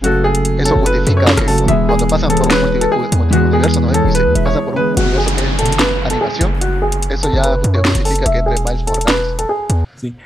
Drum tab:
HH |x--------x--x-----x-----x-----x--------x--o--x--|x--------x--x-----x-x-x-x--------x--------x-----|x--------x--x-----x-----x-----x-----------------|x--------x--x-----x-x-x-x--------x--------x-----|
SD |------------------------------------o--r--------|------------------------o-----------------------|---------r--------------------------------------|------------------------o-----------------------|

HH |x--------x--x-----x-----x-----x--------x--o--x--|x--------x--x-----x-x-x-x--------x--------x-----|
SD |------------------------------------o-----------|------------------------o-----------------------|